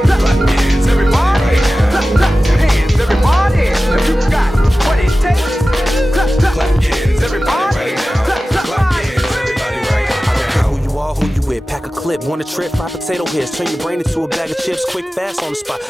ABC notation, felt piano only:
X:1
M:4/4
L:1/16
Q:"Swing 16ths" 1/4=137
K:Ebm
V:1 name="Felt piano"
[G,B,DB]3 [G,B,DB]12- [G,B,DB] | [A,CEc]3 [A,CEc]8- [A,CEc] [A,CEc] [A,C]3 | [G,B,EB]3 [G,B,EB]12- [G,B,EB] | z16 |
z16 | z16 | z16 | z16 |]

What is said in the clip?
Clap your hands, everybody, right now. Clap, clap your hands, everybody. If you got what it takes. Clap, clap, Clap your hands, with. Pack a clip, want a trip, fry potato heads. Turn your brain into a bag of chips, quick, fast on the spot.